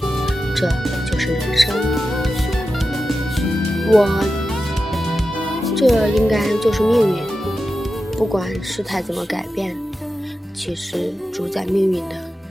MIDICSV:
0, 0, Header, 1, 7, 480
1, 0, Start_track
1, 0, Key_signature, 2, "minor"
1, 0, Tempo, 560748
1, 1203, Time_signature, 4, 2, 24, 8
1, 9417, End_track
2, 0, Start_track
2, 0, Title_t, "Lead electric guitar"
2, 0, Program_c, 0, 29
2, 0, Note_on_c, 0, 74, 89
2, 256, Note_on_c, 0, 78, 110
2, 262, Note_off_c, 0, 74, 0
2, 970, Note_on_c, 0, 83, 110
2, 991, Note_off_c, 0, 78, 0
2, 1211, Note_off_c, 0, 83, 0
2, 1214, Note_on_c, 0, 81, 113
2, 1455, Note_off_c, 0, 81, 0
2, 1458, Note_on_c, 0, 78, 98
2, 1937, Note_on_c, 0, 83, 108
2, 1944, Note_off_c, 0, 78, 0
2, 2154, Note_off_c, 0, 83, 0
2, 2172, Note_on_c, 0, 81, 104
2, 2219, Note_off_c, 0, 81, 0
2, 2349, Note_on_c, 0, 77, 76
2, 2406, Note_off_c, 0, 77, 0
2, 2412, Note_on_c, 0, 78, 100
2, 2854, Note_off_c, 0, 78, 0
2, 2890, Note_on_c, 0, 79, 110
2, 3364, Note_off_c, 0, 79, 0
2, 3367, Note_on_c, 0, 78, 88
2, 3606, Note_off_c, 0, 78, 0
2, 3610, Note_on_c, 0, 76, 102
2, 3843, Note_on_c, 0, 71, 85
2, 3853, Note_off_c, 0, 76, 0
2, 4768, Note_off_c, 0, 71, 0
2, 5528, Note_on_c, 0, 73, 80
2, 6005, Note_off_c, 0, 73, 0
2, 6008, Note_on_c, 0, 76, 117
2, 6246, Note_off_c, 0, 76, 0
2, 6249, Note_on_c, 0, 74, 90
2, 6485, Note_off_c, 0, 74, 0
2, 6489, Note_on_c, 0, 73, 82
2, 6820, Note_off_c, 0, 73, 0
2, 7458, Note_on_c, 0, 71, 87
2, 7935, Note_on_c, 0, 76, 109
2, 7944, Note_off_c, 0, 71, 0
2, 8170, Note_off_c, 0, 76, 0
2, 8174, Note_on_c, 0, 74, 88
2, 8614, Note_off_c, 0, 74, 0
2, 9417, End_track
3, 0, Start_track
3, 0, Title_t, "Horn section"
3, 0, Program_c, 1, 61
3, 4091, Note_on_c, 1, 64, 83
3, 4091, Note_on_c, 1, 67, 79
3, 4091, Note_on_c, 1, 71, 83
3, 4189, Note_off_c, 1, 64, 0
3, 4189, Note_off_c, 1, 71, 0
3, 4190, Note_off_c, 1, 67, 0
3, 4330, Note_on_c, 1, 67, 81
3, 4330, Note_on_c, 1, 71, 91
3, 4331, Note_on_c, 1, 64, 78
3, 4429, Note_off_c, 1, 67, 0
3, 4429, Note_off_c, 1, 71, 0
3, 4430, Note_off_c, 1, 64, 0
3, 4561, Note_on_c, 1, 64, 104
3, 4561, Note_on_c, 1, 67, 103
3, 4565, Note_on_c, 1, 71, 112
3, 4904, Note_off_c, 1, 64, 0
3, 4904, Note_off_c, 1, 67, 0
3, 4906, Note_off_c, 1, 71, 0
3, 9417, End_track
4, 0, Start_track
4, 0, Title_t, "FM electric piano"
4, 0, Program_c, 2, 5
4, 0, Control_c, 2, 64, 127
4, 0, Note_on_c, 2, 57, 75
4, 0, Note_on_c, 2, 61, 71
4, 0, Note_on_c, 2, 62, 75
4, 0, Note_on_c, 2, 66, 72
4, 0, Note_on_c, 2, 71, 83
4, 956, Note_off_c, 2, 57, 0
4, 956, Note_on_c, 2, 57, 77
4, 959, Note_on_c, 2, 59, 62
4, 961, Note_on_c, 2, 63, 71
4, 963, Note_off_c, 2, 66, 0
4, 963, Note_on_c, 2, 66, 66
4, 965, Note_off_c, 2, 71, 0
4, 965, Note_on_c, 2, 71, 90
4, 973, Note_off_c, 2, 62, 0
4, 973, Control_c, 2, 64, 0
4, 981, Note_off_c, 2, 61, 0
4, 1122, Control_c, 2, 64, 127
4, 1727, Note_off_c, 2, 57, 0
4, 1729, Note_off_c, 2, 59, 0
4, 1730, Note_off_c, 2, 63, 0
4, 1731, Note_off_c, 2, 66, 0
4, 1732, Note_off_c, 2, 71, 0
4, 2879, Note_on_c, 2, 54, 63
4, 2881, Note_on_c, 2, 59, 70
4, 2883, Note_on_c, 2, 62, 67
4, 2887, Note_on_c, 2, 64, 69
4, 2890, Note_on_c, 2, 71, 80
4, 2895, Control_c, 2, 64, 0
4, 2935, Note_on_c, 2, 55, 79
4, 2937, Note_off_c, 2, 54, 0
4, 3066, Control_c, 2, 64, 127
4, 3650, Note_off_c, 2, 59, 0
4, 3651, Note_off_c, 2, 62, 0
4, 3653, Note_off_c, 2, 64, 0
4, 3655, Note_off_c, 2, 71, 0
4, 3677, Note_off_c, 2, 55, 0
4, 4800, Note_on_c, 2, 55, 77
4, 4803, Note_on_c, 2, 59, 67
4, 4805, Note_on_c, 2, 62, 81
4, 4809, Note_on_c, 2, 64, 78
4, 4811, Note_on_c, 2, 71, 92
4, 4963, Note_off_c, 2, 55, 0
4, 4965, Note_off_c, 2, 59, 0
4, 4965, Note_off_c, 2, 62, 0
4, 4968, Note_off_c, 2, 64, 0
4, 4968, Note_off_c, 2, 71, 0
4, 5041, Note_on_c, 2, 57, 90
4, 5044, Note_on_c, 2, 61, 93
4, 5047, Note_on_c, 2, 62, 87
4, 5047, Note_on_c, 2, 66, 85
4, 5051, Note_on_c, 2, 73, 101
4, 5052, Control_c, 2, 64, 0
4, 5197, Control_c, 2, 64, 127
4, 5284, Note_off_c, 2, 57, 0
4, 5286, Note_off_c, 2, 61, 0
4, 5287, Note_off_c, 2, 62, 0
4, 5287, Note_off_c, 2, 66, 0
4, 5289, Note_off_c, 2, 73, 0
4, 5400, Note_on_c, 2, 57, 78
4, 5403, Note_on_c, 2, 61, 68
4, 5404, Note_on_c, 2, 62, 74
4, 5407, Note_on_c, 2, 66, 74
4, 5411, Note_on_c, 2, 71, 67
4, 5462, Note_off_c, 2, 71, 0
4, 5466, Note_on_c, 2, 73, 85
4, 5967, Note_off_c, 2, 57, 0
4, 5969, Note_off_c, 2, 61, 0
4, 5969, Note_off_c, 2, 62, 0
4, 5971, Note_off_c, 2, 66, 0
4, 6000, Note_off_c, 2, 73, 0
4, 6240, Note_on_c, 2, 57, 83
4, 6243, Note_on_c, 2, 62, 80
4, 6244, Note_on_c, 2, 61, 75
4, 6249, Note_on_c, 2, 66, 78
4, 6250, Note_on_c, 2, 73, 89
4, 6472, Note_off_c, 2, 61, 0
4, 6477, Note_off_c, 2, 66, 0
4, 6480, Note_off_c, 2, 73, 0
4, 6480, Note_on_c, 2, 58, 84
4, 6481, Note_off_c, 2, 57, 0
4, 6482, Note_on_c, 2, 61, 72
4, 6483, Note_off_c, 2, 62, 0
4, 6485, Note_on_c, 2, 64, 77
4, 6488, Note_on_c, 2, 66, 68
4, 6490, Note_on_c, 2, 73, 92
4, 6494, Control_c, 2, 64, 0
4, 6635, Control_c, 2, 64, 127
4, 6865, Note_off_c, 2, 58, 0
4, 6866, Note_off_c, 2, 61, 0
4, 6867, Note_off_c, 2, 64, 0
4, 6869, Note_off_c, 2, 66, 0
4, 6870, Note_off_c, 2, 73, 0
4, 6959, Note_on_c, 2, 59, 94
4, 6963, Note_on_c, 2, 62, 80
4, 6963, Note_on_c, 2, 66, 93
4, 6967, Note_on_c, 2, 69, 82
4, 6969, Note_on_c, 2, 73, 103
4, 6973, Control_c, 2, 64, 0
4, 7124, Control_c, 2, 64, 127
4, 7203, Note_off_c, 2, 59, 0
4, 7205, Note_off_c, 2, 62, 0
4, 7205, Note_off_c, 2, 66, 0
4, 7207, Note_off_c, 2, 69, 0
4, 7208, Note_off_c, 2, 73, 0
4, 7317, Note_on_c, 2, 59, 74
4, 7320, Note_on_c, 2, 62, 70
4, 7322, Note_on_c, 2, 66, 71
4, 7323, Note_on_c, 2, 69, 67
4, 7326, Note_on_c, 2, 73, 82
4, 7885, Note_off_c, 2, 59, 0
4, 7887, Note_off_c, 2, 62, 0
4, 7888, Note_off_c, 2, 66, 0
4, 7888, Note_off_c, 2, 69, 0
4, 7890, Note_off_c, 2, 73, 0
4, 8152, Note_on_c, 2, 59, 80
4, 8154, Note_on_c, 2, 62, 69
4, 8157, Note_on_c, 2, 66, 75
4, 8161, Note_on_c, 2, 69, 73
4, 8165, Note_on_c, 2, 74, 92
4, 8641, Note_off_c, 2, 59, 0
4, 8643, Note_off_c, 2, 62, 0
4, 8644, Note_off_c, 2, 66, 0
4, 8646, Note_off_c, 2, 69, 0
4, 8648, Note_off_c, 2, 74, 0
4, 8894, Control_c, 2, 64, 0
4, 9417, End_track
5, 0, Start_track
5, 0, Title_t, "String section"
5, 0, Program_c, 3, 48
5, 0, Note_on_c, 3, 50, 75
5, 0, Note_on_c, 3, 57, 69
5, 0, Note_on_c, 3, 59, 77
5, 0, Note_on_c, 3, 66, 85
5, 948, Note_off_c, 3, 66, 0
5, 950, Note_off_c, 3, 50, 0
5, 965, Note_on_c, 3, 66, 92
5, 968, Note_on_c, 3, 51, 86
5, 2851, Note_off_c, 3, 57, 0
5, 2865, Note_off_c, 3, 66, 0
5, 2866, Note_off_c, 3, 51, 0
5, 2885, Note_on_c, 3, 50, 82
5, 2888, Note_on_c, 3, 64, 96
5, 2891, Note_on_c, 3, 55, 76
5, 5010, Note_off_c, 3, 59, 0
5, 5022, Note_off_c, 3, 50, 0
5, 5023, Note_off_c, 3, 64, 0
5, 5025, Note_off_c, 3, 55, 0
5, 5045, Note_on_c, 3, 57, 74
5, 5047, Note_on_c, 3, 66, 87
5, 5048, Note_on_c, 3, 50, 86
5, 5049, Note_on_c, 3, 73, 77
5, 6469, Note_off_c, 3, 57, 0
5, 6470, Note_off_c, 3, 50, 0
5, 6483, Note_on_c, 3, 58, 63
5, 6485, Note_on_c, 3, 52, 70
5, 6944, Note_off_c, 3, 66, 0
5, 6946, Note_off_c, 3, 73, 0
5, 6953, Note_on_c, 3, 57, 76
5, 6955, Note_on_c, 3, 62, 96
5, 6957, Note_off_c, 3, 58, 0
5, 6957, Note_on_c, 3, 59, 75
5, 6958, Note_off_c, 3, 52, 0
5, 6958, Note_on_c, 3, 50, 90
5, 8857, Note_off_c, 3, 57, 0
5, 8858, Note_off_c, 3, 62, 0
5, 8859, Note_off_c, 3, 50, 0
5, 8859, Note_off_c, 3, 59, 0
5, 9417, End_track
6, 0, Start_track
6, 0, Title_t, "Fingered electric bass"
6, 0, Program_c, 4, 33
6, 5, Note_on_c, 4, 35, 94
6, 194, Note_off_c, 4, 35, 0
6, 367, Note_on_c, 4, 35, 93
6, 461, Note_off_c, 4, 35, 0
6, 486, Note_on_c, 4, 47, 92
6, 675, Note_off_c, 4, 47, 0
6, 727, Note_on_c, 4, 35, 101
6, 915, Note_off_c, 4, 35, 0
6, 964, Note_on_c, 4, 35, 94
6, 1439, Note_off_c, 4, 35, 0
6, 1569, Note_on_c, 4, 37, 97
6, 1688, Note_off_c, 4, 37, 0
6, 1688, Note_on_c, 4, 35, 96
6, 1877, Note_off_c, 4, 35, 0
6, 1925, Note_on_c, 4, 35, 84
6, 2114, Note_off_c, 4, 35, 0
6, 2289, Note_on_c, 4, 35, 102
6, 2407, Note_on_c, 4, 47, 96
6, 2420, Note_off_c, 4, 35, 0
6, 2595, Note_off_c, 4, 47, 0
6, 2648, Note_on_c, 4, 35, 100
6, 2836, Note_off_c, 4, 35, 0
6, 2884, Note_on_c, 4, 40, 104
6, 3359, Note_off_c, 4, 40, 0
6, 3485, Note_on_c, 4, 40, 94
6, 3579, Note_off_c, 4, 40, 0
6, 3602, Note_on_c, 4, 38, 99
6, 3792, Note_off_c, 4, 38, 0
6, 3845, Note_on_c, 4, 38, 85
6, 4035, Note_off_c, 4, 38, 0
6, 4206, Note_on_c, 4, 40, 93
6, 4300, Note_off_c, 4, 40, 0
6, 4324, Note_on_c, 4, 52, 88
6, 4514, Note_off_c, 4, 52, 0
6, 5044, Note_on_c, 4, 38, 108
6, 5234, Note_off_c, 4, 38, 0
6, 5285, Note_on_c, 4, 38, 90
6, 5474, Note_off_c, 4, 38, 0
6, 5764, Note_on_c, 4, 42, 101
6, 5953, Note_off_c, 4, 42, 0
6, 6003, Note_on_c, 4, 50, 101
6, 6193, Note_off_c, 4, 50, 0
6, 6364, Note_on_c, 4, 42, 90
6, 6458, Note_off_c, 4, 42, 0
6, 6483, Note_on_c, 4, 30, 102
6, 6673, Note_off_c, 4, 30, 0
6, 6721, Note_on_c, 4, 30, 96
6, 6912, Note_off_c, 4, 30, 0
6, 6962, Note_on_c, 4, 35, 108
6, 7152, Note_off_c, 4, 35, 0
6, 7202, Note_on_c, 4, 35, 96
6, 7392, Note_off_c, 4, 35, 0
6, 7682, Note_on_c, 4, 37, 99
6, 7872, Note_off_c, 4, 37, 0
6, 7920, Note_on_c, 4, 47, 104
6, 8111, Note_off_c, 4, 47, 0
6, 8283, Note_on_c, 4, 45, 80
6, 8377, Note_off_c, 4, 45, 0
6, 8644, Note_on_c, 4, 36, 78
6, 8833, Note_off_c, 4, 36, 0
6, 9417, End_track
7, 0, Start_track
7, 0, Title_t, "Drums"
7, 6, Note_on_c, 9, 46, 68
7, 91, Note_off_c, 9, 46, 0
7, 125, Note_on_c, 9, 42, 52
7, 135, Note_on_c, 9, 38, 37
7, 211, Note_off_c, 9, 42, 0
7, 220, Note_off_c, 9, 38, 0
7, 240, Note_on_c, 9, 42, 93
7, 244, Note_on_c, 9, 36, 93
7, 325, Note_off_c, 9, 42, 0
7, 330, Note_off_c, 9, 36, 0
7, 359, Note_on_c, 9, 42, 35
7, 445, Note_off_c, 9, 42, 0
7, 480, Note_on_c, 9, 42, 80
7, 566, Note_off_c, 9, 42, 0
7, 602, Note_on_c, 9, 42, 56
7, 603, Note_on_c, 9, 36, 84
7, 688, Note_off_c, 9, 42, 0
7, 689, Note_off_c, 9, 36, 0
7, 729, Note_on_c, 9, 38, 111
7, 814, Note_off_c, 9, 38, 0
7, 961, Note_on_c, 9, 46, 71
7, 963, Note_on_c, 9, 36, 103
7, 1047, Note_off_c, 9, 46, 0
7, 1048, Note_off_c, 9, 36, 0
7, 1083, Note_on_c, 9, 42, 55
7, 1169, Note_off_c, 9, 42, 0
7, 1202, Note_on_c, 9, 42, 99
7, 1288, Note_off_c, 9, 42, 0
7, 1441, Note_on_c, 9, 42, 59
7, 1451, Note_on_c, 9, 38, 31
7, 1527, Note_off_c, 9, 42, 0
7, 1537, Note_off_c, 9, 38, 0
7, 1558, Note_on_c, 9, 42, 58
7, 1644, Note_off_c, 9, 42, 0
7, 1686, Note_on_c, 9, 38, 118
7, 1771, Note_off_c, 9, 38, 0
7, 1803, Note_on_c, 9, 42, 35
7, 1889, Note_off_c, 9, 42, 0
7, 1924, Note_on_c, 9, 36, 76
7, 1924, Note_on_c, 9, 46, 71
7, 2009, Note_off_c, 9, 36, 0
7, 2010, Note_off_c, 9, 46, 0
7, 2044, Note_on_c, 9, 36, 94
7, 2044, Note_on_c, 9, 42, 55
7, 2053, Note_on_c, 9, 38, 34
7, 2130, Note_off_c, 9, 36, 0
7, 2130, Note_off_c, 9, 42, 0
7, 2139, Note_off_c, 9, 38, 0
7, 2161, Note_on_c, 9, 42, 82
7, 2165, Note_on_c, 9, 36, 87
7, 2246, Note_off_c, 9, 42, 0
7, 2251, Note_off_c, 9, 36, 0
7, 2282, Note_on_c, 9, 42, 39
7, 2368, Note_off_c, 9, 42, 0
7, 2398, Note_on_c, 9, 42, 68
7, 2405, Note_on_c, 9, 36, 93
7, 2484, Note_off_c, 9, 42, 0
7, 2490, Note_off_c, 9, 36, 0
7, 2520, Note_on_c, 9, 42, 62
7, 2605, Note_off_c, 9, 42, 0
7, 2650, Note_on_c, 9, 38, 102
7, 2736, Note_off_c, 9, 38, 0
7, 2883, Note_on_c, 9, 36, 109
7, 2883, Note_on_c, 9, 49, 73
7, 2968, Note_off_c, 9, 36, 0
7, 2969, Note_off_c, 9, 49, 0
7, 3004, Note_on_c, 9, 42, 52
7, 3090, Note_off_c, 9, 42, 0
7, 3123, Note_on_c, 9, 42, 101
7, 3208, Note_off_c, 9, 42, 0
7, 3360, Note_on_c, 9, 42, 66
7, 3446, Note_off_c, 9, 42, 0
7, 3478, Note_on_c, 9, 42, 58
7, 3564, Note_off_c, 9, 42, 0
7, 3609, Note_on_c, 9, 38, 122
7, 3694, Note_off_c, 9, 38, 0
7, 3725, Note_on_c, 9, 42, 36
7, 3810, Note_off_c, 9, 42, 0
7, 3844, Note_on_c, 9, 46, 67
7, 3929, Note_off_c, 9, 46, 0
7, 3963, Note_on_c, 9, 42, 54
7, 3973, Note_on_c, 9, 38, 36
7, 4049, Note_off_c, 9, 42, 0
7, 4058, Note_off_c, 9, 38, 0
7, 4078, Note_on_c, 9, 42, 89
7, 4084, Note_on_c, 9, 36, 96
7, 4164, Note_off_c, 9, 42, 0
7, 4169, Note_off_c, 9, 36, 0
7, 4318, Note_on_c, 9, 42, 71
7, 4404, Note_off_c, 9, 42, 0
7, 4442, Note_on_c, 9, 36, 88
7, 4442, Note_on_c, 9, 42, 61
7, 4527, Note_off_c, 9, 42, 0
7, 4528, Note_off_c, 9, 36, 0
7, 5042, Note_on_c, 9, 57, 97
7, 5043, Note_on_c, 9, 36, 114
7, 5128, Note_off_c, 9, 36, 0
7, 5128, Note_off_c, 9, 57, 0
7, 5281, Note_on_c, 9, 42, 61
7, 5284, Note_on_c, 9, 36, 94
7, 5366, Note_off_c, 9, 42, 0
7, 5369, Note_off_c, 9, 36, 0
7, 5413, Note_on_c, 9, 38, 34
7, 5499, Note_off_c, 9, 38, 0
7, 5518, Note_on_c, 9, 42, 93
7, 5529, Note_on_c, 9, 38, 118
7, 5604, Note_off_c, 9, 42, 0
7, 5614, Note_off_c, 9, 38, 0
7, 5761, Note_on_c, 9, 36, 84
7, 5763, Note_on_c, 9, 42, 73
7, 5847, Note_off_c, 9, 36, 0
7, 5849, Note_off_c, 9, 42, 0
7, 5996, Note_on_c, 9, 42, 86
7, 6082, Note_off_c, 9, 42, 0
7, 6238, Note_on_c, 9, 42, 81
7, 6323, Note_off_c, 9, 42, 0
7, 6480, Note_on_c, 9, 42, 79
7, 6488, Note_on_c, 9, 38, 110
7, 6566, Note_off_c, 9, 42, 0
7, 6573, Note_off_c, 9, 38, 0
7, 6719, Note_on_c, 9, 42, 65
7, 6720, Note_on_c, 9, 36, 89
7, 6805, Note_off_c, 9, 42, 0
7, 6806, Note_off_c, 9, 36, 0
7, 6960, Note_on_c, 9, 36, 122
7, 6960, Note_on_c, 9, 42, 94
7, 7045, Note_off_c, 9, 42, 0
7, 7046, Note_off_c, 9, 36, 0
7, 7198, Note_on_c, 9, 42, 63
7, 7208, Note_on_c, 9, 38, 32
7, 7284, Note_off_c, 9, 42, 0
7, 7293, Note_off_c, 9, 38, 0
7, 7319, Note_on_c, 9, 36, 98
7, 7405, Note_off_c, 9, 36, 0
7, 7435, Note_on_c, 9, 42, 89
7, 7446, Note_on_c, 9, 38, 125
7, 7521, Note_off_c, 9, 42, 0
7, 7532, Note_off_c, 9, 38, 0
7, 7680, Note_on_c, 9, 36, 73
7, 7681, Note_on_c, 9, 42, 74
7, 7766, Note_off_c, 9, 36, 0
7, 7767, Note_off_c, 9, 42, 0
7, 7809, Note_on_c, 9, 38, 35
7, 7895, Note_off_c, 9, 38, 0
7, 7914, Note_on_c, 9, 42, 87
7, 8000, Note_off_c, 9, 42, 0
7, 8154, Note_on_c, 9, 42, 78
7, 8162, Note_on_c, 9, 36, 102
7, 8240, Note_off_c, 9, 42, 0
7, 8248, Note_off_c, 9, 36, 0
7, 8398, Note_on_c, 9, 42, 86
7, 8405, Note_on_c, 9, 38, 119
7, 8483, Note_off_c, 9, 42, 0
7, 8491, Note_off_c, 9, 38, 0
7, 8638, Note_on_c, 9, 42, 65
7, 8723, Note_off_c, 9, 42, 0
7, 9417, End_track
0, 0, End_of_file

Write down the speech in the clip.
这就是人生。我，这应该就是命运。不管事态怎么改变，其实主宰命运的。